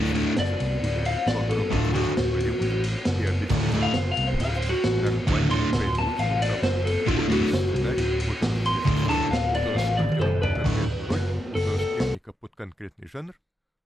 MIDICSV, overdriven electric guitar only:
0, 0, Header, 1, 2, 480
1, 0, Start_track
1, 0, Tempo, 447094
1, 1842, Time_signature, 4, 2, 24, 8
1, 13043, End_track
2, 0, Start_track
2, 0, Title_t, "Overdriven electric guitar"
2, 0, Program_c, 0, 29
2, 0, Note_on_c, 0, 45, 103
2, 0, Note_on_c, 0, 50, 116
2, 112, Note_off_c, 0, 45, 0
2, 117, Note_off_c, 0, 50, 0
2, 144, Note_on_c, 0, 38, 101
2, 163, Note_on_c, 0, 45, 89
2, 166, Note_on_c, 0, 50, 112
2, 343, Note_off_c, 0, 38, 0
2, 353, Note_off_c, 0, 45, 0
2, 354, Note_off_c, 0, 50, 0
2, 1828, Note_on_c, 0, 38, 97
2, 1840, Note_on_c, 0, 45, 92
2, 1852, Note_on_c, 0, 50, 106
2, 2027, Note_off_c, 0, 38, 0
2, 2034, Note_off_c, 0, 45, 0
2, 2040, Note_off_c, 0, 50, 0
2, 2072, Note_on_c, 0, 38, 102
2, 2079, Note_on_c, 0, 45, 97
2, 2090, Note_on_c, 0, 50, 100
2, 2270, Note_off_c, 0, 38, 0
2, 2274, Note_off_c, 0, 45, 0
2, 2279, Note_off_c, 0, 50, 0
2, 3759, Note_on_c, 0, 38, 97
2, 3779, Note_on_c, 0, 45, 107
2, 3779, Note_on_c, 0, 50, 101
2, 3954, Note_off_c, 0, 38, 0
2, 3964, Note_off_c, 0, 45, 0
2, 3965, Note_off_c, 0, 50, 0
2, 4006, Note_on_c, 0, 38, 91
2, 4022, Note_on_c, 0, 45, 98
2, 4026, Note_on_c, 0, 50, 95
2, 4198, Note_off_c, 0, 38, 0
2, 4206, Note_off_c, 0, 45, 0
2, 4208, Note_off_c, 0, 50, 0
2, 5657, Note_on_c, 0, 38, 98
2, 5669, Note_on_c, 0, 45, 98
2, 5677, Note_on_c, 0, 50, 108
2, 5863, Note_off_c, 0, 38, 0
2, 5870, Note_off_c, 0, 45, 0
2, 5873, Note_off_c, 0, 50, 0
2, 5892, Note_on_c, 0, 38, 92
2, 5899, Note_on_c, 0, 45, 109
2, 5906, Note_on_c, 0, 50, 109
2, 6100, Note_off_c, 0, 38, 0
2, 6104, Note_off_c, 0, 45, 0
2, 6108, Note_off_c, 0, 50, 0
2, 7581, Note_on_c, 0, 38, 107
2, 7593, Note_on_c, 0, 45, 98
2, 7600, Note_on_c, 0, 50, 107
2, 7783, Note_off_c, 0, 38, 0
2, 7789, Note_off_c, 0, 45, 0
2, 7792, Note_off_c, 0, 50, 0
2, 7820, Note_on_c, 0, 38, 100
2, 7830, Note_on_c, 0, 45, 120
2, 7846, Note_on_c, 0, 50, 109
2, 8022, Note_off_c, 0, 38, 0
2, 8027, Note_off_c, 0, 45, 0
2, 8035, Note_off_c, 0, 50, 0
2, 9501, Note_on_c, 0, 38, 98
2, 9514, Note_on_c, 0, 45, 107
2, 9526, Note_on_c, 0, 50, 102
2, 9699, Note_off_c, 0, 38, 0
2, 9706, Note_off_c, 0, 45, 0
2, 9711, Note_off_c, 0, 50, 0
2, 9740, Note_on_c, 0, 38, 97
2, 9752, Note_on_c, 0, 45, 94
2, 9759, Note_on_c, 0, 50, 120
2, 9938, Note_off_c, 0, 38, 0
2, 9944, Note_off_c, 0, 45, 0
2, 9948, Note_off_c, 0, 50, 0
2, 11431, Note_on_c, 0, 38, 88
2, 11447, Note_on_c, 0, 45, 106
2, 11450, Note_on_c, 0, 50, 96
2, 11624, Note_off_c, 0, 38, 0
2, 11632, Note_off_c, 0, 45, 0
2, 11634, Note_off_c, 0, 50, 0
2, 13043, End_track
0, 0, End_of_file